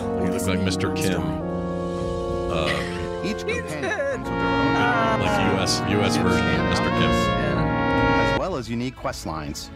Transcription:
0.00 F#2 A#3 F#4 A#4 D#5
0.35 A#4
0.69 D#3 F#4 A#4 D#5
1.05 D#4
1.40 F2 F3 C#4 A#4 C#5
2.14 C#4
2.84 A4 C5
3.19 F#4
3.54 F4
4.23 A#1 F3 C#4 A#4
4.58 C#3
4.92 A#3 D#4 C5
5.25 C#4 A#4
5.57 D#3 A#3 F#4
5.90 C4 G#4
6.23 F#3 D#4 A#4
6.57 D#4 C5
6.90 F3 A#3 F4 C#5
7.23 G#3
7.55 D#3 A#3 C#4 A#4
7.88 C4
8.20 C#3 C#4

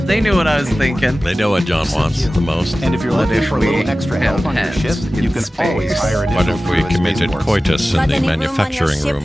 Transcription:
Already playing: C#3
0.06 A#1 G#3 B3, closed hi-hat, shekere
0.20 D#3, kick, snare, closed hi-hat, high conga, shekere
0.31 G#1 F#3 A#3 B3 F#4, kick, closed hi-hat, high conga, low conga, shekere
0.47 shekere
0.57 snare, closed hi-hat, shekere
0.70 G#1 D#3, kick, snare, closed hi-hat, high conga, shekere
0.82 F3, kick, closed hi-hat, high conga, shekere
0.96 G#1, snare, high conga, shekere
1.07 D#3, snare, closed hi-hat, low conga, shekere
1.21 kick, low conga, shekere
1.33 A#3 B3 F#4, closed hi-hat, high conga, shekere
1.47 closed hi-hat, shekere
1.58 F3, snare, closed hi-hat, high conga, shekere
1.72 G#1, snare, closed hi-hat, shekere
1.83 snare, closed hi-hat, high conga, shekere
1.96 G#1 C#3, snare, shekere
2.08 closed hi-hat, shekere
2.22 D#3, kick, closed hi-hat, shekere
2.33 A#1 F3, kick, closed hi-hat, high conga, low conga, shekere
2.48 snare, closed hi-hat, shekere
2.59 G#3 C#4 F4, snare, closed hi-hat, shekere
2.73 D#3, kick, snare, high conga, shekere
2.84 F2 F3 A#4, kick, closed hi-hat, high conga, shekere
2.98 D#4, snare, high conga, shekere
3.11 A#2 D#3 C#4, snare, closed hi-hat, low conga, shekere
3.24 A#4, muted fingered electric bass stroke, kick, snare, closed hi-hat, low conga, shekere
3.34 C#2 D#4, closed hi-hat, high conga, shekere
3.49 C#4, closed hi-hat, shekere
3.61 F3 A#4, kick, snare, closed hi-hat, high conga, shekere
3.74 A#2 D#4, snare, shekere
3.86 F2 C#4, closed hi-hat, high conga, shekere
4.01 C#3, snare, closed hi-hat, shekere
4.12 F2 B3 D#4, closed hi-hat, shekere
4.26 D#3, kick, snare, closed hi-hat, high conga, shekere
4.36 G#1 F#3 A#3 B3 F#4, kick, snare, closed hi-hat, high conga, low conga, shekere
4.52 snare, shekere
4.63 snare, closed hi-hat, shekere
4.76 G#1 D#3, kick, snare, closed hi-hat, high conga, shekere
4.88 F3, kick, closed hi-hat, high conga, shekere
5.01 G#1, snare, high conga, shekere
5.12 D#3 A#3 B3 F#4, snare, closed hi-hat, high conga, low conga, shekere
5.27 kick, snare, low conga, shekere
5.39 closed hi-hat, high conga, shekere
5.53 snare, closed hi-hat, shekere
5.64 F3 B4, snare, closed hi-hat, high conga, shekere
5.77 G#1 C#5, snare, closed hi-hat, shekere
5.89 D#5, snare, closed hi-hat, high conga, shekere
6.03 G#1 C#3 C#5, shekere
6.14 D#5, closed hi-hat, shekere
6.27 D#3 G#5, kick, snare, closed hi-hat, shekere
6.38 A#1 F3 G#3 C#4 F4, kick, closed hi-hat, high conga, low conga, shekere
6.53 snare, closed hi-hat, shekere
6.65 G#5, snare, closed hi-hat, shekere
6.78 D#3, kick, snare, high conga, shekere
6.90 F2 F3, kick, closed hi-hat, shekere
7.03 snare, high conga, shekere
7.14 A#2 D#3 G#3 C#4 F4, closed hi-hat, high conga, low conga, shekere
7.28 muted fingered electric bass stroke, kick, snare, closed hi-hat, low conga, shekere
7.40 C#2, closed hi-hat, high conga, shekere
7.53 closed hi-hat, shekere
7.64 F3, kick, snare, closed hi-hat, high conga, shekere
7.78 A#2, snare, shekere
7.90 F2, snare, high conga, shekere
8.04 C#3, kick, shekere
8.14 F2, snare, low conga, shekere

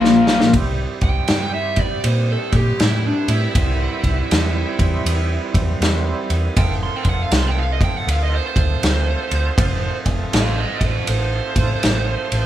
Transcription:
Already playing: A#1 A#2 F3 A#3 F4 A#4
0.04 snare
0.27 snare
0.40 snare
0.54 C2 G3 C4 E4 G4, kick, ride
1.01 C2 G5, kick, ride
1.28 G2, snare, ride
1.54 E5
1.76 D5, kick, ride
2.04 A#2 C5, ride
2.32 A4
2.52 A#2 G4, kick, ride
2.80 A2 E4, snare, ride
3.06 D4
3.28 A2 E4, ride
3.55 C2 G3 C4 E4, kick, ride
4.04 C2, kick, ride
4.31 E2, snare, ride
4.79 E2, kick, ride
5.05 E2, ride
5.54 E2, kick, ride
5.81 E2, snare, ride
6.30 E2, ride
6.57 F1 A3 C4 F4 A4 G5, kick, ride
6.83 C6
6.96 G5
7.05 F1, kick, ride
7.09 F#5
7.22 F5
7.32 C2, snare, ride
7.36 C6
7.47 G5
7.59 F5
7.72 D#5
7.81 G5, kick, ride
7.97 F#5
8.07 D2 F5, ride
8.23 D#5
8.35 C5
8.47 C5
8.56 D2, kick, ride
8.83 D2, snare, ride
9.31 D2, ride
9.58 F1 A3 C4 F4 A4, kick, ride
10.06 F1, kick, ride
10.33 A1 A4 F5, snare, ride
10.58 C5 D#5
10.81 A1 A4 C5, kick, ride
11.07 A1 C5, ride
11.56 A1, kick, ride
11.83 A1, snare, ride
12.32 A1, ride

